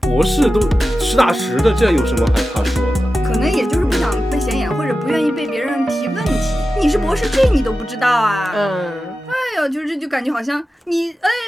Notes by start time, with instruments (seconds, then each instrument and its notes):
0.03 808-style bass D#1, synth pluck D#3, grand piano F#4, ambient pad A#4 D#5 F#5 D#6, closed hi-hat
0.22 synth pluck F#3, soft synth lead A#4, closed hi-hat
0.32 808-style bass F#1
0.42 synth pluck A#3, grand piano G#4, closed hi-hat
0.61 808-style bass D#1, synth pluck D#4, closed hi-hat
0.71 kick
0.81 grand piano A#4, synth pluck D#5, snare, closed hi-hat
1.00 808-style bass F#1, synth pluck D#4, grand piano F#4, closed hi-hat
1.20 synth pluck A#3, closed hi-hat
1.30 closed hi-hat
1.39 synth pluck F#3, closed hi-hat
1.59 808-style bass B1, synth pluck D#3, ambient pad B3, grand piano G#4, closed hi-hat
1.78 synth pluck F#3, soft synth lead B4, closed hi-hat
1.88 cross-stick
1.98 synth pluck B3, grand piano A#4, closed hi-hat
2.08 closed hi-hat
2.17 808-style bass B1, synth pluck D#4, closed hi-hat
2.27 kick
2.37 synth pluck D#5, snare, closed hi-hat
2.56 808-style bass B1, synth pluck D#4, closed hi-hat
2.66 snare
2.76 808-style bass B1, synth pluck B3, grand piano B4, closed hi-hat
2.95 808-style bass B1, synth pluck F#3, closed hi-hat
3.15 808-style bass G#1, synth pluck D#3, grand piano F#4, ambient pad G#5, closed hi-hat
3.34 synth pluck G#3, soft synth lead G#4, closed hi-hat
3.54 synth pluck B3, grand piano G#4, closed hi-hat
3.73 808-style bass G#1, synth pluck D#4, closed hi-hat
3.83 808-style bass G#1
3.93 grand piano A#4, synth pluck D#5, snare, closed hi-hat
4.12 synth pluck D#4, grand piano F#4, closed hi-hat
4.32 synth pluck B3, closed hi-hat
4.41 closed hi-hat
4.51 synth pluck G#3, closed hi-hat
4.70 synth pluck D3, grand piano G#4, ambient pad A#4 D5 F5 D6
4.90 synth pluck F3, soft synth lead A#4
5.09 synth pluck A#3, grand piano A#4
5.29 synth pluck D4
5.48 soft synth lead D5, synth pluck D5
5.68 synth pluck D4, soft synth lead F5
5.87 synth pluck A#3, grand piano D5
6.07 synth pluck F3
6.20 synth pluck D#3
6.24 808-style bass D#1, ambient pad D#3 D#4 A#4 F#5, synth pluck F#3 A#3, grand piano D#5, soft synth lead F#5, crash
6.32 synth pluck D#4
7.24 snare
7.33 snare
7.43 kick